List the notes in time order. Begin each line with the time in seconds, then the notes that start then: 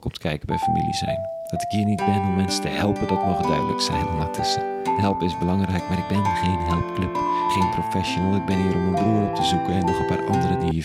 0.51 A5
0.62 G5
1.08 E5
1.56 F5
1.98 G3 G5
2.48 D4
2.96 G4
3.09 A5
3.16 G5
3.23 F5
3.33 G5
3.43 B3 B5
3.92 D4 A5
4.37 G4 G5
4.85 F2 A5
5.33 A3
5.79 D4
6.15 B5
6.25 F3 A5
6.70 A3 C6
7.15 D4 B5
7.26 B5 C6
7.42 A5
7.46 B5
7.61 A2 A5
8.07 C4
8.51 G4
8.94 E3 F5
9.33 A5
9.39 C4 G5
9.84 G4 A5
10.30 C3 G5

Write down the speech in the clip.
komt kijken bij familie zijn. Dat ik hier niet ben om mensen te helpen, dat mogen duidelijk zijn ondertussen. Helpen is belangrijk, maar ik ben geen helpclub, geen professional. Ik ben hier om mijn broer op te zoeken en nog een paar anderen die hier